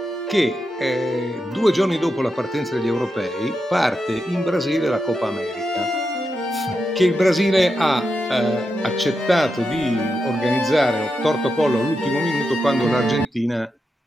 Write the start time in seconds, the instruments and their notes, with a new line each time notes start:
Already playing: viola F4, violin D5
0.29 violin F4, viola A4
0.51 viola G4
0.71 viola F4, violin A4
1.12 viola E4, violin A#4
1.32 viola D4
1.52 viola C4, violin C5
1.93 viola D4, violin G4
2.14 viola E4
2.33 viola F4, violin A4
2.73 viola G4, violin A#4
2.95 violin C5
3.14 viola A4, violin C#5
3.34 viola A#4
3.54 viola A4, violin D5
3.73 viola A#4
3.94 viola A4, violin E5
4.14 viola G4
4.34 viola F4, violin C#5
4.54 viola E4
4.74 viola F4, violin D5
5.15 viola G4, violin E5
5.35 viola A4
5.54 viola F4, violin F5
5.74 viola E4
5.94 viola D4
6.14 viola C4
6.34 viola A#3, violin A#4 G5
6.75 viola A3, violin A#4 D5
6.96 violin C5
7.15 viola G3, violin A#4 D5
7.55 viola A#3, violin A4 D#5
7.76 violin G4
7.96 viola A3, violin F4 F5
8.35 viola A3, violin G4 C5
8.57 violin A4
8.76 viola G3, violin A#4 D5
9.18 violin C5 D#5
9.36 violin F5
9.56 viola F#3, violin D5 F#5
9.78 violin D#5
9.96 viola A#3, violin D5 G5
10.20 violin D#5
10.37 viola C4, violin D5 A5
10.60 violin C5
10.78 viola D4, violin A#4 F#5
10.99 violin A4
11.18 viola A#3, violin A#4 G5
11.58 viola A3, violin C5 A5
11.78 violin D5
11.98 viola G3, violin A#4 A#5
12.20 violin A4
12.38 viola A#3, violin G4
12.60 violin F4
12.77 cello D3, viola A3, violin A4 F5
13.19 cello F2, violin D4 A5